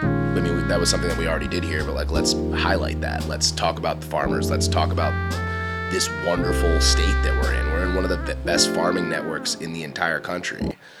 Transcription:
0.02 A#1 D#3 G#3 C#4 F4, brush sweep
0.07 C#4
1.09 brush sweep, snare, hi-hat pedal
1.44 F2
1.78 C#2, snare
2.14 D#2 F3 A#3 D#4 G4, brush sweep, snare
3.20 brush sweep, snare, hi-hat pedal
4.22 F2 E3 A3 D4, brush sweep
4.27 G4
5.00 G4
5.30 A4, brush sweep, snare, hi-hat pedal
6.06 A#4
6.36 C2 C4 E4 F4 A4, brush sweep
6.43 G4
7.42 brush sweep, snare, hi-hat pedal
7.49 D4
8.21 E4
8.26 D#4
8.45 F3 A3
8.53 D4 F4 G4
10.61 C2 E3
10.66 A3

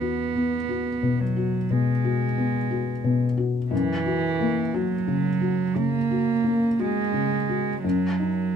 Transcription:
Already playing: E2 B3
0.01 F#4
0.35 B3
0.69 F#4
1.03 B2
1.20 F#3
1.36 F#4
1.70 B2 G#3
2.05 F#4
2.38 B3
2.71 F#4
3.04 B2
3.37 F#4
3.71 F#2 E3
4.06 F#4
4.40 A#3
4.74 F#3 F#4
5.08 C#3
5.41 F#4
5.75 C#3 A#3
6.11 F#4
6.44 A#3
6.79 G#3 F#4
7.13 C#3
7.49 F#4
7.84 F#2 F#3
8.20 D#4

